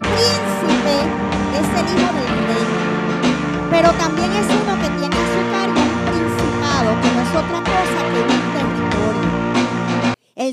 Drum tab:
HH |o---o---o---o---|o---o---o---o---|o---o---o---o---|o---o---o---o---|
SD |----o-------o---|-o-oo-------o---|----o-------o---|-o-oo-------o-oo|
BD |o-----o-o-o---o-|------o-o-o---o-|o-----o-o-o---o-|o-----o-o-o-----|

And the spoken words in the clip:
príncipe es el hijo del rey, pero también es uno que tiene a su cargo un principado, que no es otra cosa que un territorio. El